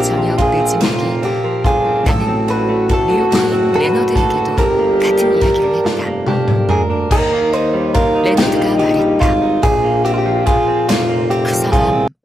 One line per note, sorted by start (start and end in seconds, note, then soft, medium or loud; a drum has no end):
0.00 0.82 A#1 loud
0.00 0.79 A#2 medium
0.00 0.79 F3 medium
0.00 1.00 A#3 medium
0.00 0.59 C4 medium
0.00 1.01 C4 medium
0.00 0.38 D4 medium
0.00 0.37 F4 medium
0.00 1.77 F4 loud
0.00 0.41 G4 medium
0.00 0.16 A#4 medium
0.17 1.43 F3 medium
0.17 0.59 A#4 medium
0.38 1.22 D4 medium
0.38 1.63 F4 medium
0.38 0.79 G#4 medium
0.38 kick medium
0.38 ride medium
0.59 1.22 C4 medium
0.59 0.80 A#4 medium
0.80 1.34 F1 medium
0.80 2.06 A#2 medium
0.80 2.05 F3 medium
0.80 1.25 F4 medium
0.80 1.42 A#4 medium
0.80 snare loud
0.80 ride medium
1.01 2.14 A#3 medium
1.01 2.26 C4 medium
1.22 1.85 C4 medium
1.22 1.64 D4 medium
1.22 1.66 G4 medium
1.22 ride soft
1.43 2.15 F3 medium
1.43 1.83 A#4 medium
1.64 2.04 G1 medium
1.64 2.29 D4 medium
1.64 2.15 F4 medium
1.64 2.04 G#4 medium
1.64 kick loud
1.64 ride medium
1.84 2.28 C4 medium
1.84 2.05 A#4 medium
2.05 3.28 A1 loud
2.05 3.30 A2 medium
2.05 3.29 F#3 medium
2.05 4.54 F#4 loud
2.05 2.67 A4 medium
2.05 2.50 A4 medium
2.05 kick loud
2.05 ride medium
2.26 3.51 C4 medium
2.47 2.88 D4 medium
2.47 3.09 F#4 medium
2.47 2.92 B4 medium
2.47 ride soft
2.68 3.93 A3 medium
2.68 3.08 A4 medium
2.88 3.73 D4 medium
2.88 4.14 A4 medium
2.88 kick medium
2.88 ride medium
2.93 3.35 A4 medium
3.10 3.72 F#4 medium
3.10 3.30 A4 medium
3.30 4.11 F#1 medium
3.30 4.57 A2 medium
3.30 4.56 F#3 medium
3.30 3.45 F#4 medium
3.30 3.93 A4 medium
3.30 snare loud
3.30 ride medium
3.52 4.66 C4 medium
3.73 4.14 D4 medium
3.73 4.35 F#4 medium
3.73 4.58 B4 medium
3.73 ride soft
3.94 4.66 A3 medium
3.94 4.34 A4 medium
4.15 4.55 F#1 medium
4.15 4.98 D4 medium
4.15 4.66 A4 medium
4.15 kick medium
4.15 ride medium
4.36 4.66 F#4 medium
4.36 4.57 A4 medium
4.57 5.54 G1 loud
4.57 5.83 G2 medium
4.57 7.70 G3 medium
4.57 6.43 G4 loud
4.57 5.20 A#4 medium
4.57 6.66 A#4 medium
4.57 kick loud
4.57 ride medium
4.78 6.04 A#3 medium
4.78 6.05 A#3 medium
4.99 5.40 D4 medium
4.99 5.62 D4 medium
4.99 ride soft
5.20 7.73 G3 medium
5.20 5.62 A#4 medium
5.41 6.26 D4 medium
5.41 6.69 A#4 medium
5.41 kick medium
5.41 snare soft
5.41 ride medium
5.63 6.27 D4 medium
5.63 5.83 A#4 medium
5.84 6.65 F1 medium
5.84 7.20 G2 medium
5.84 5.97 F4 medium
5.84 6.47 A#4 medium
5.84 snare medium
6.05 7.70 A#3 medium
6.05 7.32 A#3 medium
6.26 6.68 D4 medium
6.26 6.89 D4 medium
6.26 6.71 G4 medium
6.26 high tom medium
6.48 6.90 A#4 medium
6.48 mid tom medium
6.69 7.09 D2 medium
6.69 6.85 D4 medium
6.69 7.20 D4 medium
6.69 6.81 G#4 medium
6.69 7.94 A#4 medium
6.69 mid tom loud
6.90 7.20 D4 medium
6.90 7.70 A#4 medium
7.05 7.12 F4 medium
7.11 8.39 D#2 loud
7.11 8.34 D#3 medium
7.11 9.65 D#4 loud
7.11 7.53 A#4 loud
7.11 kick loud
7.11 crash loud
7.32 8.56 A#3 medium
7.53 8.14 D#4 medium
7.53 7.94 C5 loud
7.53 ride soft
7.74 8.97 G3 medium
7.94 9.20 F4 medium
7.94 8.34 A#4 medium
7.94 kick medium
7.94 ride medium
8.15 8.77 D#4 medium
8.35 9.23 A#1 loud
8.35 9.71 D#3 medium
8.35 8.77 G4 loud
8.35 snare loud
8.35 ride medium
8.56 9.84 A#3 medium
8.78 9.40 D#4 medium
8.78 9.21 G4 loud
8.78 ride soft
8.98 9.71 G3 medium
9.20 9.61 G#1 loud
9.20 10.46 F4 medium
9.20 9.33 F4 loud
9.20 kick loud
9.20 ride medium
9.42 9.72 D#4 medium
9.63 10.59 A#1 loud
9.63 10.88 A#2 medium
9.63 11.89 F4 loud
9.63 10.03 G#4 loud
9.63 kick loud
9.63 ride medium
9.84 11.08 A#3 medium
10.05 10.67 C4 medium
10.05 10.13 G4 loud
10.05 ride soft
10.14 10.18 F4 medium
10.18 10.46 G4 medium
10.26 11.50 F3 medium
10.46 11.71 F4 medium
10.46 10.88 G#4 medium
10.46 kick loud
10.46 ride medium
10.68 11.30 C4 medium
10.89 11.69 F1 loud
10.89 12.08 A#2 medium
10.89 11.30 F4 loud
10.89 snare loud
10.89 ride medium
11.09 12.08 A#3 medium
11.30 11.93 C4 medium
11.30 11.72 G4 medium
11.30 ride soft
11.52 12.08 F3 medium
11.72 12.08 C2 loud
11.72 12.08 F4 medium
11.72 12.08 G#4 loud
11.72 kick loud
11.72 ride medium
11.93 12.08 C4 medium